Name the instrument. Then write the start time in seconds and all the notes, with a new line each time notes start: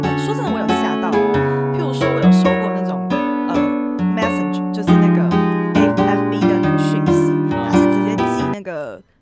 nylon-string guitar
Already playing: D3
0.03 C#4 F#4 A4
0.47 A3
0.68 C#4 F#4 A4
1.12 B3 E4 G#4
1.34 C#3
2.00 E4 A#4 C#5
2.22 F#3
2.44 E4 A#4 C#5
3.10 B3 D4 A4 C#5
3.54 D4 A4 C#5
3.99 F#3
4.21 D4 A4 C#5
4.87 F3 G#3 D#4 G4
5.31 G#3 D#4 G4
5.75 A#2 G#3 D4 G4
5.97 G#3 D4 G4
6.41 G3 D4 F4
6.63 D#3
7.06 G3 D4 F4
7.51 A#2
7.73 G3 D4 F4
8.18 B3 E4 G4
8.39 C#3